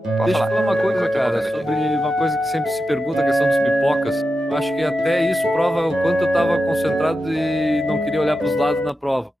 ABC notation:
X:1
M:6/8
L:1/8
Q:3/8=41
K:A
V:1 name="Flute"
c3 f2 e | c2 d e3 | c2 z e2 B |]
V:2 name="Nylon-string guitar"
A,, A, E A E A | C, A, E A E A | F,, A, [A,F] E,, G, [G,D] |]